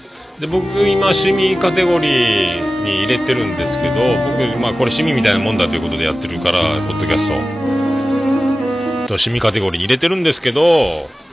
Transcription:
0.51 grand piano C2, cello G4
0.77 grand piano G2
1.04 grand piano D#3
1.31 grand piano C4
1.56 grand piano D#3, cello F4
1.83 grand piano D4
2.09 grand piano D#4
2.36 grand piano D4
2.59 cello D#4, grand piano D#4
2.85 grand piano D4
3.10 grand piano C4
3.34 grand piano D#3
3.57 grand piano C2, cello D4
3.81 grand piano C3
4.07 grand piano F3
4.32 grand piano A#3
4.55 cello A#3, grand piano C4
4.81 grand piano D4
5.06 grand piano C4
5.32 grand piano D4
5.56 grand piano C4
5.83 grand piano D4
6.09 grand piano C4
6.35 grand piano F3
6.58 grand piano G#2, cello D#4
6.86 grand piano D#3
7.11 grand piano G#3
7.37 grand piano A#3
7.61 grand piano B3, cello C#4
7.85 grand piano D#4
8.11 grand piano B3
8.35 grand piano D#4
8.61 grand piano B3, cello B3
8.86 grand piano D#4

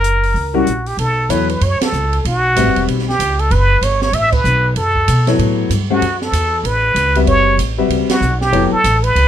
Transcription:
Already playing: upright bass F#1, muted trumpet A#4
0.04 closed hi-hat
0.23 open hi-hat
0.34 upright bass C#2, open hi-hat
0.54 grand piano G3 C#4 E4 F#4 A#4, muted trumpet F#4
0.67 upright bass A#1, closed hi-hat
0.86 muted trumpet G4, open hi-hat
0.97 upright bass B1, muted trumpet A4, ride
1.29 upright bass E2, grand piano F#3 B3 E4 A4 C#5, muted trumpet B4, hi-hat pedal, ride
1.49 muted trumpet B4, ride
1.61 upright bass F#2, muted trumpet C#5, ride
1.80 muted trumpet A4, muted upright bass stroke, snare, ride
1.92 upright bass C#2, hi-hat pedal
2.13 ride
2.25 upright bass B1, muted trumpet F#4, ride
2.56 upright bass A1, grand piano G3 C4 F#4 B4 E5, hi-hat pedal, ride
2.66 upright bass F#1
2.76 upright bass E1, ride
2.88 upright bass B1, ride
2.99 snare
3.09 muted trumpet G4, snare
3.19 upright bass C#2, hi-hat pedal, ride
3.39 muted trumpet A4, ride
3.51 upright bass F#1, muted trumpet B4, ride
3.81 upright bass G1, muted trumpet C#5, hi-hat pedal, ride
4.02 muted trumpet C#5, snare
4.12 upright bass A1, muted trumpet E5, ride
4.32 muted trumpet B4, kick, crash
4.44 upright bass B1, hi-hat pedal
4.76 upright bass F#2, muted trumpet A4, ride
4.95 kick
5.08 upright bass B2, hi-hat pedal, ride
5.27 grand piano F#3 B3 E4 A4 C#5, snare, ride
5.39 upright bass A2, ride
5.69 upright bass G2, hi-hat pedal, ride
5.90 grand piano A3 C#4 G4 C5 F#5, muted trumpet F#4
6.01 upright bass F#2, ride
6.22 muted trumpet A4, snare
6.32 upright bass E2, hi-hat pedal, ride
6.63 upright bass A1, muted trumpet B4, ride
6.94 upright bass C#2, hi-hat pedal, ride
7.15 grand piano G3 C4 F#4 B4 E5, ride
7.26 upright bass F#1, muted trumpet C#5, ride
7.57 upright bass A1, hi-hat pedal, ride
7.78 grand piano G3 C4 F#4 B4 E5
7.89 upright bass C#2, ride
8.08 muted trumpet F#4, muted upright bass stroke, snare, ride
8.21 upright bass B1, hi-hat pedal
8.41 muted trumpet G4, snare
8.52 upright bass F#1, grand piano F#3 B3 E4 A4 C#5, ride
8.72 muted trumpet A4, muted upright bass stroke
8.84 upright bass A1, hi-hat pedal, ride
9.03 muted trumpet B4, ride
9.15 upright bass C#2, ride

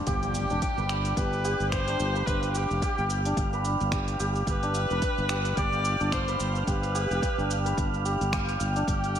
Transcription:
Already playing: santur D4 C5
0.07 fretless electric bass G1, santur G4, kamancheh G4, synth texture F5, kick, open hi-hat, impact, cabasa
0.23 open hi-hat, cabasa
0.34 cabasa
0.50 fretless electric bass F1, santur D4, cabasa
0.62 kick, open hi-hat, cabasa
0.78 fretless electric bass G1, santur B4, cabasa
0.89 finger snap, cabasa
1.05 open hi-hat, cabasa
1.16 fretless electric bass G1, santur G4, kamancheh B4, kick, open hi-hat, cabasa
1.33 cabasa
1.45 santur G4, cabasa
1.60 fretless electric bass G1, cabasa
1.71 kamancheh C5, finger snap, kick, open hi-hat, cabasa
1.88 santur D4, open hi-hat, cabasa
2.00 fretless electric bass G1, cabasa
2.15 santur B4, cabasa
2.26 fretless electric bass G1, kamancheh B4, kick, open hi-hat, cabasa
2.43 open hi-hat, cabasa
2.53 kamancheh G4, santur G4, cabasa
2.71 fretless electric bass F1, cabasa
2.82 santur G4, kick, open hi-hat, cabasa
2.98 fretless electric bass G1, cabasa
3.10 cabasa
3.25 santur D4, open hi-hat, cabasa
3.37 fretless electric bass G1, kick, open hi-hat, cabasa
3.53 santur B4, cabasa
3.65 cabasa
3.80 fretless electric bass G1, cabasa
3.92 santur G4, finger snap, kick, open hi-hat, cabasa
4.08 open hi-hat, cabasa
4.20 fretless electric bass G1, santur G4, cabasa
4.35 cabasa
4.47 fretless electric bass G1, kamancheh B4, kick, open hi-hat, cabasa
4.63 santur D4, open hi-hat, cabasa
4.74 cabasa
4.90 fretless electric bass F1, santur B4, cabasa
5.02 kick, open hi-hat, cabasa
5.18 fretless electric bass G1, cabasa
5.29 santur G4, finger snap, cabasa
5.45 open hi-hat, cabasa
5.57 fretless electric bass G1, santur G4, kamancheh D5, kick, open hi-hat, cabasa
5.73 cabasa
5.85 cabasa
6.00 fretless electric bass G1, santur D4, cabasa
6.12 kamancheh C5, finger snap, kick, open hi-hat, cabasa
6.28 santur B4, open hi-hat, cabasa
6.40 fretless electric bass G1, cabasa
6.55 cabasa
6.67 fretless electric bass G1, santur G4, kamancheh B4, kick, open hi-hat, cabasa
6.83 open hi-hat, cabasa
6.95 santur G4, cabasa
7.11 fretless electric bass F1, cabasa
7.22 kick, open hi-hat, cabasa
7.38 fretless electric bass G1, santur D4, cabasa
7.51 cabasa
7.65 santur B4, open hi-hat, cabasa
7.77 fretless electric bass G1, kick, open hi-hat, cabasa
7.94 cabasa
8.05 santur G4, cabasa
8.21 fretless electric bass G1, open hi-hat, cabasa
8.33 santur G4, finger snap, kick, open hi-hat, cabasa
8.49 open hi-hat, cabasa
8.60 fretless electric bass G1, cabasa
8.76 santur D4, open hi-hat, cabasa
8.88 fretless electric bass G1, kamancheh G4, kick, open hi-hat, cabasa
9.04 open hi-hat, cabasa
9.15 cabasa

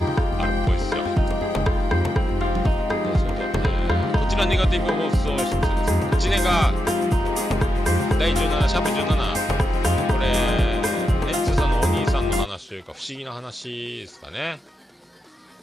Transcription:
Already playing: string section F3 C4 G5, analog polysynth G#3 D#4 F4 G4, kora C4 D#4 F4 G#4 C5
0.07 muted conga, low conga
0.17 kora F4, kick, cross-stick, djembe tone
0.31 fm bass F1
0.43 kora C5, muted conga, djembe tone
0.67 fm bass F1, kora C4, kick, muted conga
0.81 djembe tone
0.92 kora F4, cross-stick, muted conga
1.06 djembe tone
1.16 fm bass F1, analog polysynth G#3 D#4 F4 G4, kora D#4, kick, high conga, low conga
1.31 djembe slap, muted conga
1.41 kora G#4, djembe tone
1.55 fm bass F1, analog polysynth G#3 D#4 F4 G4, djembe slap, muted conga, low conga
1.66 kora F4, kick, cross-stick, djembe tone, low conga
1.80 muted conga
1.91 fm bass F2, analog polysynth G#3 D#4 F4 G4, kora C5, cross-stick, high conga
2.05 muted conga, djembe slap, djembe tone, low conga
2.16 kora C4, kick, cross-stick, high conga
2.29 fm bass F1, djembe tone
2.41 kora F4, muted conga
2.55 high conga
2.65 fm bass F1, kora D#4, kick, muted conga, djembe tone, high conga
2.90 kora G#4, cross-stick, muted conga, djembe tone
3.05 high conga
3.15 fm bass F1, analog polysynth G#3 D#4 F4 G4, kora F4, kick, high conga, low conga
3.29 muted conga, djembe slap, djembe tone
3.40 kora C5
3.54 fm bass F1, analog polysynth G#3 D#4 F4 G4, muted conga, djembe slap, djembe tone, low conga
3.65 kora C4, kick, cross-stick, low conga
3.79 muted conga
3.89 fm bass F2, analog polysynth G#3 D#4 F4 G4, kora F4, cross-stick, djembe tone, high conga
4.03 muted conga, low conga
4.14 kora D#4, kick, cross-stick, djembe tone
4.28 fm bass F1
4.39 kora F4, muted conga
4.53 kick, djembe tone
4.64 fm bass F1, kora F4, kick, muted conga
4.78 djembe tone
4.89 kora G#4, cross-stick, muted conga
5.13 fm bass F1, analog polysynth G#3 F4 G4, string section G#3, kora C4, kick, high conga, low conga, shaker
5.27 muted conga, djembe slap, djembe tone, shaker
5.38 kora F4, open hi-hat, shaker
5.52 fm bass F1, analog polysynth G#3 D#4 F4 G4, djembe slap, muted conga, low conga, shaker
5.63 kora D#4, kick, cross-stick, djembe tone, low conga, shaker
5.77 muted conga, shaker
5.87 fm bass F2, analog polysynth G#3 D#4 F4 G4, kora G#4, cross-stick, open hi-hat, djembe tone, high conga, shaker
6.01 muted conga, djembe slap, low conga, shaker
6.12 kora F4, kick, cross-stick, high conga, shaker
6.27 fm bass F1, djembe tone, shaker
6.37 kora C5, open hi-hat, muted conga, shaker
6.51 high conga, djembe tone, shaker
6.62 fm bass F1, kora C4, kick, muted conga, high conga, shaker
6.76 shaker
6.87 kora F4, cross-stick, open hi-hat, muted conga, djembe tone, shaker
7.01 high conga, shaker
7.11 fm bass F1, analog polysynth G#3 D#4 F4, kora D#4, kick, high conga, djembe tone, low conga, shaker
7.25 muted conga, djembe slap, shaker
7.36 kora G#4, open hi-hat, shaker
7.50 fm bass F1, analog polysynth G#3 D#4 F4 G4, djembe slap, muted conga, djembe tone, low conga, shaker
7.61 kora F4, kick, cross-stick, low conga, shaker
7.75 muted conga, djembe tone, shaker
7.86 fm bass F2, analog polysynth G#3 D#4 F4 G4, kora C5, cross-stick, open hi-hat, high conga, shaker
8.00 muted conga, low conga, shaker
8.11 kora C4, kick, cross-stick, djembe tone, shaker
8.25 fm bass F1, shaker
8.35 kora F4, open hi-hat, muted conga, djembe tone, shaker
8.50 shaker
8.61 fm bass F1, kora D#4, kick, muted conga, shaker
8.74 djembe tone, shaker
8.85 kora G#4, cross-stick, open hi-hat, muted conga, shaker
8.99 djembe tone, shaker
9.10 fm bass F1, analog polysynth G#3 D#4 F4 G4, kora F4, kick, high conga, low conga, shaker
9.23 djembe slap, muted conga, shaker
9.35 kora C5, open hi-hat, djembe tone, shaker
9.48 fm bass F1, analog polysynth G#3 D#4 F4 G4, muted conga, djembe slap, low conga, shaker
9.59 kora C4, kick, cross-stick, djembe tone, low conga, shaker
9.74 muted conga, shaker
9.84 fm bass F2, analog polysynth G#3 D#4 F4 G4, kora F4, cross-stick, open hi-hat, high conga, shaker
9.98 muted conga, djembe slap, djembe tone, low conga, shaker
10.09 kora D#4, kick, cross-stick, high conga, shaker
10.23 fm bass F1, djembe tone, shaker
10.33 kora G#4, open hi-hat, muted conga, shaker
10.48 high conga, shaker
10.58 fm bass F1, kora F4, kick, muted conga, djembe tone, high conga, shaker
10.73 shaker
10.83 kora C5, cross-stick, open hi-hat, muted conga, djembe tone, shaker
10.97 high conga, shaker
11.08 fm bass F1, analog polysynth G#3 F4 G4, kora C4, kick, high conga, low conga, shaker
11.22 muted conga, djembe slap, djembe tone, shaker
11.33 kora F4, open hi-hat, shaker
11.46 fm bass F1, analog polysynth G#3 D#4 F4 G4, kick, muted conga, djembe slap, djembe tone, low conga, shaker
11.58 kora D#4, kick, cross-stick, low conga, shaker
11.72 muted conga, shaker
11.82 fm bass F2, analog polysynth G#3 D#4 F4 G4, kora G#4, cross-stick, open hi-hat, high conga, djembe tone, shaker
11.96 muted conga, djembe slap, low conga, shaker
12.07 kora F4, kick, cross-stick, swell, high conga, djembe tone, shaker
12.21 fm bass F1, shaker
12.32 kora F5, open hi-hat, muted conga, high conga, shaker

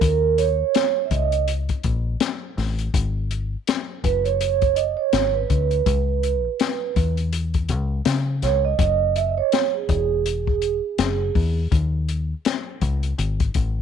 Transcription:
Already playing: vibraphone A#4
0.01 fingered electric bass D#2, kick, closed hi-hat
0.38 vibraphone C#5, closed hi-hat
0.75 snare, closed hi-hat
1.05 vibraphone E5
1.11 fingered electric bass C#2, vibraphone D#5, kick, closed hi-hat
1.32 closed hi-hat
1.48 closed hi-hat
1.69 kick, closed hi-hat
1.84 fingered electric bass A#1, kick, closed hi-hat
2.20 snare, closed hi-hat
2.58 fingered electric bass A1, snare, open hi-hat
2.79 closed hi-hat
2.94 fingered electric bass G#1, kick, closed hi-hat
3.31 closed hi-hat
3.67 snare, closed hi-hat
4.04 fingered electric bass F#1, vibraphone B4, kick, closed hi-hat
4.25 vibraphone C#5, closed hi-hat
4.41 closed hi-hat
4.62 kick, closed hi-hat
4.76 vibraphone D#5, closed hi-hat
4.97 vibraphone C#5
5.13 fingered electric bass G#1, snare, closed hi-hat
5.34 vibraphone B4
5.50 fingered electric bass D2, kick, closed hi-hat
5.71 closed hi-hat
5.86 fingered electric bass C#2, kick, closed hi-hat
6.23 closed hi-hat
6.60 snare, closed hi-hat
6.96 fingered electric bass E2, kick, closed hi-hat
7.17 closed hi-hat
7.33 closed hi-hat
7.54 kick, closed hi-hat
7.69 fingered electric bass C#2, kick, closed hi-hat
8.05 fingered electric bass C#3, snare, closed hi-hat
8.42 fingered electric bass C#2, vibraphone C#5, snare, closed hi-hat
8.65 vibraphone D#5
8.79 fingered electric bass F#1, kick, closed hi-hat
9.16 vibraphone E5, closed hi-hat
9.29 vibraphone D#5
9.38 vibraphone C#5
9.52 snare, closed hi-hat
9.74 vibraphone G#4
9.89 fingered electric bass E1, kick, closed hi-hat
10.26 closed hi-hat
10.47 kick
10.62 closed hi-hat
10.98 fingered electric bass F#1, snare, closed hi-hat
11.35 fingered electric bass E2, kick, open hi-hat
11.72 fingered electric bass D#2, kick, closed hi-hat
12.09 closed hi-hat
12.45 snare, closed hi-hat
12.81 fingered electric bass C#2, kick, closed hi-hat
13.03 closed hi-hat
13.18 fingered electric bass G#1, closed hi-hat
13.40 kick, closed hi-hat
13.54 fingered electric bass A1, kick, closed hi-hat

